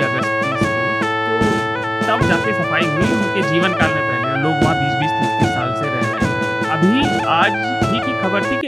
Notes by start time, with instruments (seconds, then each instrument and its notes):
Already playing: bagpipes A2 C#5
0.01 snare
0.19 bagpipes E5, snare
0.23 bagpipes C#5
0.41 bagpipes D5, snare
0.52 bagpipes D5 E5
0.61 bagpipes C#5, concert bass drum, snare
1.01 bagpipes A4, snare
1.41 concert bass drum, snare
1.75 bagpipes B4
1.81 bagpipes A4, snare
2.01 snare
2.19 bagpipes B4 C#5, concert bass drum, snare
2.44 bagpipes C#5
2.61 bagpipes D5, snare
2.80 bagpipes D5 E5, snare
2.97 bagpipes C#5
3.01 bagpipes B4, concert bass drum, snare
3.21 snare
3.41 bagpipes C#5, snare
3.61 bagpipes D5, snare
3.73 bagpipes D5 E5
3.81 bagpipes C#5, concert bass drum, snare
4.24 bagpipes E5
4.36 bagpipes G5
4.43 bagpipes F#5
4.62 concert bass drum, snare
5.02 bagpipes A5, snare
5.22 snare
5.42 bagpipes F#5, concert bass drum, snare
5.62 bagpipes E5
5.82 bagpipes D5, snare
6.01 bagpipes C#5, snare
6.14 bagpipes E5
6.18 bagpipes C#5, concert bass drum, snare
6.25 bagpipes B4
6.41 snare
6.61 bagpipes A4, snare
6.82 snare
7.00 bagpipes A5, concert bass drum, snare
7.05 bagpipes F#5
7.19 bagpipes A5, snare
7.24 bagpipes E5
7.42 bagpipes G5, snare
7.48 bagpipes A5
7.54 bagpipes G5
7.62 bagpipes F#5, snare
7.82 bagpipes E5, concert bass drum, snare
7.99 bagpipes D5 F#5, snare
8.22 bagpipes B4, snare
8.42 bagpipes C#5, snare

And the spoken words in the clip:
अगस्त तीस को तो तब जाके सफ़ाई हुई उनके जीवन काल में पहले और लोग वहाँ बीस बीस तीस तीस साल से रह रहे हैं। अभी आज ही की खबर थी कि